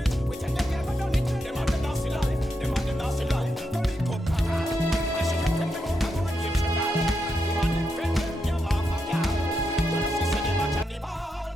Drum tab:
HH |x-xx--oxxxxx-xxx|x-xx-xoxxxxx----|xxxx-xoxx-xx-xxx|x-xx--oxx-xx--xx|
CP |----x-------x---|----x-----------|----x-------x---|----x-------x---|
SD |----o-------o---|----o-------o---|----o-------o---|----o-------o---|
T1 |----------------|-------------o--|----------------|----------------|
T2 |----------------|--------------o-|----------------|----------------|
FT |----------------|---------------o|----------------|----------------|
BD |o---o---o---o---|o---o---o---o---|o---o---o---o---|o---o---o---o---|

HH |xxxx-xoxxxxx-xxx|
CP |----x-------x---|
SD |----o-------o---|
T1 |----------------|
T2 |----------------|
FT |----------------|
BD |o---o---o---o---|